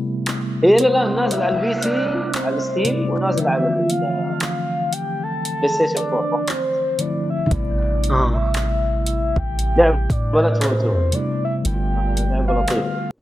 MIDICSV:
0, 0, Header, 1, 5, 480
1, 0, Start_track
1, 0, Key_signature, 0, "minor"
1, 0, Tempo, 1034483
1, 1565, Time_signature, 4, 2, 24, 8
1, 6083, End_track
2, 0, Start_track
2, 0, Title_t, "Soft synth lead"
2, 0, Program_c, 0, 80
2, 371, Note_on_c, 0, 72, 87
2, 611, Note_on_c, 0, 76, 98
2, 617, Note_off_c, 0, 72, 0
2, 851, Note_on_c, 0, 74, 90
2, 858, Note_off_c, 0, 76, 0
2, 1088, Note_on_c, 0, 72, 97
2, 1095, Note_off_c, 0, 74, 0
2, 1330, Note_on_c, 0, 74, 98
2, 1337, Note_off_c, 0, 72, 0
2, 1570, Note_on_c, 0, 76, 107
2, 1577, Note_off_c, 0, 74, 0
2, 1811, Note_on_c, 0, 77, 107
2, 1818, Note_off_c, 0, 76, 0
2, 2288, Note_on_c, 0, 79, 106
2, 2295, Note_off_c, 0, 77, 0
2, 2428, Note_on_c, 0, 81, 108
2, 2435, Note_off_c, 0, 79, 0
2, 2765, Note_off_c, 0, 81, 0
2, 2768, Note_on_c, 0, 74, 98
2, 3010, Note_on_c, 0, 72, 100
2, 3016, Note_off_c, 0, 74, 0
2, 3249, Note_on_c, 0, 74, 94
2, 3256, Note_off_c, 0, 72, 0
2, 3385, Note_off_c, 0, 74, 0
2, 3388, Note_on_c, 0, 76, 91
2, 3487, Note_on_c, 0, 74, 105
2, 3494, Note_off_c, 0, 76, 0
2, 3868, Note_on_c, 0, 76, 100
2, 3875, Note_off_c, 0, 74, 0
2, 4206, Note_off_c, 0, 76, 0
2, 4209, Note_on_c, 0, 76, 93
2, 4350, Note_on_c, 0, 79, 108
2, 4357, Note_off_c, 0, 76, 0
2, 4691, Note_on_c, 0, 74, 92
2, 4698, Note_off_c, 0, 79, 0
2, 4932, Note_on_c, 0, 72, 99
2, 4939, Note_off_c, 0, 74, 0
2, 5171, Note_on_c, 0, 74, 98
2, 5178, Note_off_c, 0, 72, 0
2, 5307, Note_off_c, 0, 74, 0
2, 5310, Note_on_c, 0, 76, 94
2, 5354, Note_off_c, 0, 76, 0
2, 5410, Note_on_c, 0, 79, 104
2, 5768, Note_off_c, 0, 79, 0
2, 5790, Note_on_c, 0, 77, 95
2, 6083, Note_off_c, 0, 77, 0
2, 6083, End_track
3, 0, Start_track
3, 0, Title_t, "Tine electric piano"
3, 0, Program_c, 1, 4
3, 0, Control_c, 1, 64, 127
3, 0, Note_on_c, 1, 48, 85
3, 0, Note_on_c, 1, 55, 80
3, 0, Note_on_c, 1, 57, 82
3, 0, Note_on_c, 1, 59, 75
3, 0, Note_on_c, 1, 64, 101
3, 391, Note_off_c, 1, 48, 0
3, 393, Note_off_c, 1, 55, 0
3, 395, Note_off_c, 1, 57, 0
3, 398, Note_off_c, 1, 59, 0
3, 400, Note_off_c, 1, 64, 0
3, 1317, Note_on_c, 1, 48, 73
3, 1322, Note_on_c, 1, 55, 63
3, 1326, Note_on_c, 1, 57, 65
3, 1330, Note_on_c, 1, 59, 63
3, 1335, Note_on_c, 1, 64, 78
3, 1516, Note_off_c, 1, 48, 0
3, 1519, Note_off_c, 1, 55, 0
3, 1521, Note_off_c, 1, 57, 0
3, 1523, Note_off_c, 1, 59, 0
3, 1525, Note_off_c, 1, 64, 0
3, 1557, Note_on_c, 1, 50, 70
3, 1562, Note_on_c, 1, 53, 64
3, 1566, Note_on_c, 1, 57, 66
3, 1571, Control_c, 1, 64, 0
3, 1571, Note_on_c, 1, 60, 68
3, 1576, Note_on_c, 1, 63, 64
3, 1605, Note_off_c, 1, 63, 0
3, 1605, Note_on_c, 1, 52, 76
3, 1666, Control_c, 1, 64, 127
3, 2311, Note_off_c, 1, 50, 0
3, 2314, Note_off_c, 1, 53, 0
3, 2316, Note_off_c, 1, 57, 0
3, 2318, Note_off_c, 1, 60, 0
3, 2336, Note_off_c, 1, 52, 0
3, 3238, Note_on_c, 1, 50, 68
3, 3243, Note_on_c, 1, 53, 66
3, 3248, Note_on_c, 1, 57, 62
3, 3252, Note_on_c, 1, 60, 64
3, 3257, Note_on_c, 1, 64, 76
3, 3437, Note_off_c, 1, 50, 0
3, 3439, Note_off_c, 1, 53, 0
3, 3441, Note_off_c, 1, 57, 0
3, 3444, Note_off_c, 1, 60, 0
3, 3446, Note_off_c, 1, 64, 0
3, 3478, Note_on_c, 1, 48, 71
3, 3482, Note_on_c, 1, 55, 67
3, 3487, Note_on_c, 1, 57, 64
3, 3491, Control_c, 1, 64, 0
3, 3492, Note_on_c, 1, 59, 64
3, 3496, Note_on_c, 1, 64, 81
3, 3584, Control_c, 1, 64, 127
3, 4232, Note_off_c, 1, 48, 0
3, 4234, Note_off_c, 1, 55, 0
3, 4237, Note_off_c, 1, 57, 0
3, 4239, Note_off_c, 1, 59, 0
3, 4241, Note_off_c, 1, 64, 0
3, 5158, Note_on_c, 1, 48, 74
3, 5163, Note_on_c, 1, 55, 66
3, 5167, Note_on_c, 1, 57, 68
3, 5171, Note_on_c, 1, 59, 61
3, 5176, Note_on_c, 1, 64, 75
3, 5357, Note_off_c, 1, 48, 0
3, 5359, Note_off_c, 1, 55, 0
3, 5361, Note_off_c, 1, 57, 0
3, 5363, Note_off_c, 1, 59, 0
3, 5366, Note_off_c, 1, 64, 0
3, 5397, Note_on_c, 1, 50, 71
3, 5402, Note_on_c, 1, 55, 64
3, 5406, Note_on_c, 1, 57, 68
3, 5411, Control_c, 1, 64, 0
3, 5411, Note_on_c, 1, 59, 65
3, 5415, Note_on_c, 1, 64, 67
3, 5445, Note_off_c, 1, 64, 0
3, 5446, Note_on_c, 1, 65, 81
3, 5499, Control_c, 1, 64, 127
3, 6083, Note_off_c, 1, 50, 0
3, 6083, Note_off_c, 1, 55, 0
3, 6083, Note_off_c, 1, 57, 0
3, 6083, Note_off_c, 1, 59, 0
3, 6083, Note_off_c, 1, 65, 0
3, 6083, End_track
4, 0, Start_track
4, 0, Title_t, "808-style bass"
4, 0, Program_c, 2, 38
4, 3485, Note_on_c, 2, 33, 109
4, 4326, Note_off_c, 2, 33, 0
4, 4344, Note_on_c, 2, 33, 97
4, 4671, Note_off_c, 2, 33, 0
4, 4685, Note_on_c, 2, 45, 106
4, 5066, Note_on_c, 2, 40, 96
4, 5073, Note_off_c, 2, 45, 0
4, 5161, Note_off_c, 2, 40, 0
4, 5406, Note_on_c, 2, 31, 112
4, 5867, Note_off_c, 2, 31, 0
4, 6083, End_track
5, 0, Start_track
5, 0, Title_t, "Drums"
5, 122, Note_on_c, 9, 42, 63
5, 128, Note_on_c, 9, 39, 119
5, 168, Note_off_c, 9, 42, 0
5, 175, Note_off_c, 9, 39, 0
5, 364, Note_on_c, 9, 42, 69
5, 411, Note_off_c, 9, 42, 0
5, 608, Note_on_c, 9, 42, 66
5, 654, Note_off_c, 9, 42, 0
5, 847, Note_on_c, 9, 42, 66
5, 893, Note_off_c, 9, 42, 0
5, 1084, Note_on_c, 9, 42, 61
5, 1090, Note_on_c, 9, 39, 111
5, 1130, Note_off_c, 9, 42, 0
5, 1136, Note_off_c, 9, 39, 0
5, 1322, Note_on_c, 9, 42, 68
5, 1368, Note_off_c, 9, 42, 0
5, 1566, Note_on_c, 9, 42, 59
5, 1613, Note_off_c, 9, 42, 0
5, 1808, Note_on_c, 9, 42, 62
5, 1854, Note_off_c, 9, 42, 0
5, 2043, Note_on_c, 9, 42, 63
5, 2050, Note_on_c, 9, 39, 114
5, 2090, Note_off_c, 9, 42, 0
5, 2096, Note_off_c, 9, 39, 0
5, 2286, Note_on_c, 9, 42, 69
5, 2332, Note_off_c, 9, 42, 0
5, 2529, Note_on_c, 9, 42, 68
5, 2576, Note_off_c, 9, 42, 0
5, 2769, Note_on_c, 9, 42, 66
5, 2815, Note_off_c, 9, 42, 0
5, 3005, Note_on_c, 9, 42, 61
5, 3011, Note_on_c, 9, 39, 102
5, 3051, Note_off_c, 9, 42, 0
5, 3057, Note_off_c, 9, 39, 0
5, 3242, Note_on_c, 9, 42, 72
5, 3289, Note_off_c, 9, 42, 0
5, 3486, Note_on_c, 9, 36, 97
5, 3486, Note_on_c, 9, 42, 54
5, 3532, Note_off_c, 9, 36, 0
5, 3532, Note_off_c, 9, 42, 0
5, 3729, Note_on_c, 9, 42, 65
5, 3775, Note_off_c, 9, 42, 0
5, 3963, Note_on_c, 9, 42, 61
5, 3970, Note_on_c, 9, 39, 117
5, 4010, Note_off_c, 9, 42, 0
5, 4016, Note_off_c, 9, 39, 0
5, 4206, Note_on_c, 9, 42, 66
5, 4252, Note_off_c, 9, 42, 0
5, 4344, Note_on_c, 9, 36, 86
5, 4391, Note_off_c, 9, 36, 0
5, 4449, Note_on_c, 9, 42, 68
5, 4495, Note_off_c, 9, 42, 0
5, 4685, Note_on_c, 9, 36, 87
5, 4688, Note_on_c, 9, 42, 68
5, 4732, Note_off_c, 9, 36, 0
5, 4734, Note_off_c, 9, 42, 0
5, 4924, Note_on_c, 9, 42, 65
5, 4930, Note_on_c, 9, 39, 110
5, 4970, Note_off_c, 9, 42, 0
5, 4977, Note_off_c, 9, 39, 0
5, 5161, Note_on_c, 9, 42, 68
5, 5207, Note_off_c, 9, 42, 0
5, 5405, Note_on_c, 9, 42, 55
5, 5452, Note_off_c, 9, 42, 0
5, 5647, Note_on_c, 9, 42, 64
5, 5693, Note_off_c, 9, 42, 0
5, 5882, Note_on_c, 9, 42, 66
5, 5888, Note_on_c, 9, 39, 118
5, 5928, Note_off_c, 9, 42, 0
5, 5935, Note_off_c, 9, 39, 0
5, 6083, End_track
0, 0, End_of_file